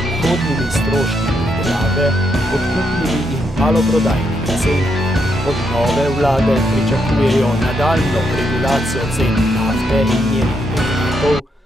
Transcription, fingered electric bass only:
0.00 0.19 B0 medium
0.22 0.55 E1 medium
0.57 0.74 B0 medium
0.75 1.25 A1 loud
1.29 1.62 E1 medium
1.63 1.80 B0 medium
1.81 2.31 F#1 loud
2.34 3.01 B0 medium
3.04 3.37 E1 medium
3.40 3.56 B0 medium
3.58 4.07 A1 loud
4.11 4.44 E1 loud
4.47 4.63 B0 medium
4.63 5.13 F#1 medium
5.16 5.83 B0 loud
5.87 6.20 E1 medium
6.22 6.38 B0 medium
6.38 6.55 A1 loud
6.56 6.89 A1 medium
6.91 7.08 B0 medium
7.09 7.58 A1 loud
7.62 7.95 B0 loud
7.97 8.63 B0 loud
8.66 8.99 E1 medium
9.03 9.19 B0 medium
9.20 9.36 A1 loud
9.38 9.70 A1 medium
9.73 9.89 B0 loud
9.90 10.38 A1 medium
10.41 10.74 B0 loud
10.77 11.38 B0 loud

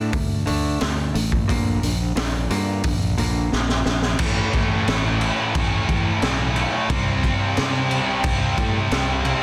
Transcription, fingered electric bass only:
0.13 0.43 D2 medium
0.48 0.78 D2 medium
0.82 1.12 D2 medium
1.15 1.45 A1 medium
1.49 1.79 A#1 medium
1.83 2.13 A#1 medium
2.16 2.47 A#1 medium
2.50 2.80 G2 medium
2.84 3.14 A#1 medium
3.19 3.49 A#1 medium
3.53 3.83 A#1 medium
3.86 4.16 A#1 medium
4.19 4.40 A1 medium
4.54 4.74 A1 medium
4.88 5.29 A1 medium
5.55 5.76 A1 medium
5.89 6.09 E2 medium
6.22 6.64 B1 medium
6.90 7.31 C2 loud
7.58 7.99 C3 medium
8.24 8.45 C2 medium
8.58 8.78 A2 medium
8.91 9.33 C2 medium

